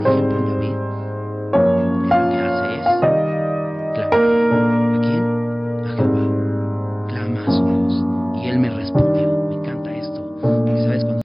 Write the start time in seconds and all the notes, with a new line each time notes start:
0.05 G#2 G3 C4 C5
1.53 F#2 F3 A#3 C#4 C#5
2.11 F4 F5
2.86 F4 F5
3.02 D#3 G3 D#4 D5 D#5
4.12 A#3 A#4
4.50 A#2 D4 A4
5.98 G#2 G3 C4
7.47 F#2 F3 A#3
8.95 D#3 G3 D4
10.43 A#2 A3 D4